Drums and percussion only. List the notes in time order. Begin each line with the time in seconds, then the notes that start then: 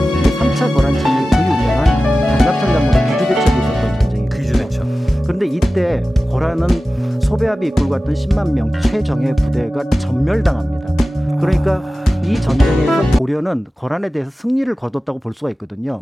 0.13 closed hi-hat
0.25 kick, snare, clap
0.41 closed hi-hat
0.52 open hi-hat
0.67 closed hi-hat
0.79 kick, closed hi-hat
0.94 closed hi-hat
1.05 open hi-hat
1.20 closed hi-hat
1.32 kick, snare, clap
1.47 closed hi-hat
1.59 open hi-hat
1.74 closed hi-hat
1.86 kick, closed hi-hat
2.00 closed hi-hat
2.12 open hi-hat
2.28 closed hi-hat
2.40 kick, snare, clap
2.55 closed hi-hat
2.67 open hi-hat
2.81 closed hi-hat
2.93 kick, closed hi-hat
3.09 closed hi-hat
3.20 open hi-hat
3.35 closed hi-hat
3.47 kick, snare, clap
3.62 closed hi-hat
3.74 open hi-hat
3.89 closed hi-hat
4.00 kick, closed hi-hat
4.15 closed hi-hat
4.43 closed hi-hat
4.54 kick, snare, clap
4.70 closed hi-hat
4.97 closed hi-hat
5.08 kick, closed hi-hat
5.24 closed hi-hat
5.51 closed hi-hat
5.62 kick, snare, clap
5.77 closed hi-hat
6.04 closed hi-hat
6.16 kick, closed hi-hat
6.30 closed hi-hat
6.58 closed hi-hat
6.69 kick, snare, clap
6.85 closed hi-hat
7.11 closed hi-hat
7.23 kick, closed hi-hat
7.39 closed hi-hat
7.65 closed hi-hat
7.77 kick, snare, clap
7.92 closed hi-hat
8.19 closed hi-hat
8.31 kick, closed hi-hat
8.46 closed hi-hat
8.73 closed hi-hat
8.84 kick, snare, clap
8.99 closed hi-hat
9.26 closed hi-hat
9.38 kick, closed hi-hat
9.53 closed hi-hat
9.80 closed hi-hat
9.92 kick, snare, clap
10.06 closed hi-hat
10.34 closed hi-hat
10.45 kick, closed hi-hat
10.60 closed hi-hat
10.87 closed hi-hat
10.99 kick, snare, clap
11.15 closed hi-hat
11.41 closed hi-hat
11.53 kick, closed hi-hat
11.68 closed hi-hat
11.94 closed hi-hat
12.07 kick, snare, clap
12.22 snare
12.34 snare
12.49 snare
12.60 kick, crash
12.86 open hi-hat
13.13 kick, snare, clap, closed hi-hat